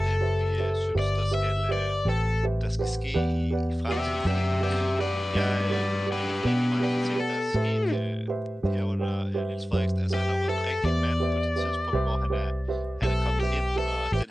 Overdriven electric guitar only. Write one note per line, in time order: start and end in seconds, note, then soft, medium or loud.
0.00 0.93 A4 medium
0.99 1.34 D5 medium
1.34 1.70 E5 medium
1.72 2.07 D5 medium
2.09 2.44 A4 medium
3.92 4.25 G4 medium
3.92 4.26 E5 medium
4.27 4.61 G4 medium
4.27 4.62 E5 medium
4.63 4.97 G4 medium
4.63 4.99 E5 medium
5.00 5.34 B4 medium
5.00 5.36 D5 medium
5.37 5.71 B4 medium
5.37 5.72 D5 medium
5.72 6.06 B4 medium
5.72 6.08 D5 medium
6.12 6.45 G4 medium
6.12 6.46 B4 medium
6.47 6.80 G4 medium
6.47 6.82 B4 medium
6.83 7.17 G4 medium
6.83 7.19 B4 medium
7.20 7.90 A4 medium
10.14 10.48 G4 medium
10.49 10.84 A4 medium
10.85 13.00 D5 medium
13.04 13.39 A4 medium
13.40 13.76 G4 medium
13.78 14.13 A4 medium
14.14 14.24 G4 loud